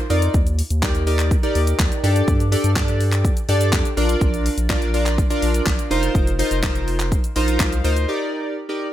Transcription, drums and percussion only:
0.10 open hi-hat medium
0.10 shaker medium
0.22 closed hi-hat medium
0.22 shaker medium
0.34 kick loud
0.34 shaker medium
0.47 closed hi-hat medium
0.47 shaker medium
0.59 open hi-hat medium
0.59 shaker medium
0.70 closed hi-hat medium
0.70 shaker medium
0.82 kick loud
0.82 snare medium
0.82 clap loud
0.82 shaker medium
0.95 closed hi-hat medium
0.95 shaker medium
1.07 open hi-hat medium
1.07 shaker medium
1.19 clap medium
1.19 closed hi-hat medium
1.19 shaker medium
1.31 kick loud
1.31 shaker medium
1.43 closed hi-hat medium
1.43 shaker medium
1.55 open hi-hat medium
1.55 shaker medium
1.67 closed hi-hat medium
1.67 shaker medium
1.79 kick loud
1.79 snare medium
1.79 clap loud
1.79 shaker medium
1.92 closed hi-hat medium
1.92 shaker medium
2.04 open hi-hat medium
2.04 shaker medium
2.16 closed hi-hat medium
2.16 shaker medium
2.28 kick loud
2.28 shaker medium
2.40 closed hi-hat medium
2.40 shaker medium
2.52 open hi-hat medium
2.52 shaker medium
2.64 closed hi-hat medium
2.64 shaker medium
2.76 kick loud
2.76 snare medium
2.76 clap loud
2.76 shaker medium
2.88 closed hi-hat medium
2.88 shaker medium
3.01 open hi-hat medium
3.01 shaker medium
3.12 clap medium
3.12 closed hi-hat medium
3.12 shaker medium
3.25 kick loud
3.25 shaker medium
3.37 closed hi-hat medium
3.37 shaker medium
3.49 open hi-hat medium
3.49 shaker medium
3.61 closed hi-hat medium
3.61 shaker medium
3.72 kick loud
3.72 snare medium
3.72 clap loud
3.72 shaker medium
3.85 closed hi-hat medium
3.85 shaker medium
3.97 open hi-hat medium
3.97 shaker medium
4.09 closed hi-hat medium
4.09 shaker medium
4.21 kick loud
4.21 shaker medium
4.34 closed hi-hat medium
4.34 shaker medium
4.46 open hi-hat medium
4.46 shaker medium
4.58 closed hi-hat medium
4.58 shaker medium
4.69 kick loud
4.69 snare medium
4.69 clap loud
4.69 shaker medium
4.82 closed hi-hat medium
4.82 shaker medium
4.94 open hi-hat medium
4.94 shaker medium
5.06 clap medium
5.06 closed hi-hat medium
5.06 shaker medium
5.18 kick loud
5.18 shaker medium
5.31 closed hi-hat medium
5.31 shaker medium
5.42 open hi-hat medium
5.42 shaker soft
5.54 closed hi-hat medium
5.54 shaker medium
5.66 kick loud
5.66 snare medium
5.66 clap loud
5.66 shaker medium
5.79 closed hi-hat medium
5.79 shaker medium
5.91 open hi-hat medium
5.91 shaker medium
6.03 closed hi-hat medium
6.03 shaker medium
6.15 kick loud
6.15 shaker medium
6.27 closed hi-hat medium
6.27 shaker medium
6.39 open hi-hat medium
6.39 shaker medium
6.51 closed hi-hat medium
6.51 shaker medium
6.63 kick loud
6.63 snare medium
6.63 clap loud
6.63 shaker medium
6.75 closed hi-hat medium
6.75 shaker medium
6.88 open hi-hat medium
6.88 shaker medium
7.00 clap medium
7.00 closed hi-hat medium
7.00 shaker medium
7.12 kick loud
7.12 shaker medium
7.24 closed hi-hat medium
7.24 shaker medium
7.36 open hi-hat medium
7.36 shaker soft
7.48 closed hi-hat medium
7.48 shaker medium
7.59 kick loud
7.59 snare medium
7.59 clap loud
7.59 shaker medium
7.73 closed hi-hat medium
7.73 shaker medium
7.85 open hi-hat medium
7.85 shaker medium
7.96 closed hi-hat medium
7.96 shaker medium

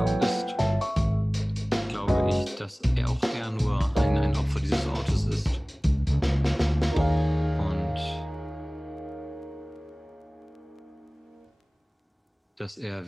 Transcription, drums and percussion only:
0.07 closed hi-hat soft
0.22 snare loud
0.22 closed hi-hat medium
0.59 snare soft
0.59 closed hi-hat medium
0.81 closed hi-hat medium
0.96 kick loud
0.96 closed hi-hat medium
1.34 closed hi-hat medium
1.56 closed hi-hat soft
1.71 snare medium
1.71 closed hi-hat medium
1.93 closed hi-hat soft
2.08 kick medium
2.08 closed hi-hat medium
2.31 closed hi-hat medium
2.46 closed hi-hat medium
2.83 kick medium
2.83 closed hi-hat medium
3.07 closed hi-hat soft
3.22 snare loud
3.22 closed hi-hat medium
3.43 closed hi-hat soft
3.59 closed hi-hat medium
3.81 kick medium
3.81 closed hi-hat medium
3.97 kick medium
3.97 closed hi-hat medium
4.34 closed hi-hat medium
4.57 closed hi-hat soft
4.72 snare medium
4.72 closed hi-hat medium
4.94 snare soft
5.08 kick medium
5.08 closed hi-hat medium
5.32 closed hi-hat medium
5.46 kick medium
5.46 closed hi-hat medium
5.69 closed hi-hat soft
5.84 kick medium
5.84 closed hi-hat medium
6.07 closed hi-hat soft
6.22 snare soft
6.44 snare soft
6.59 snare medium
6.82 snare medium
6.96 kick medium
6.96 ride medium

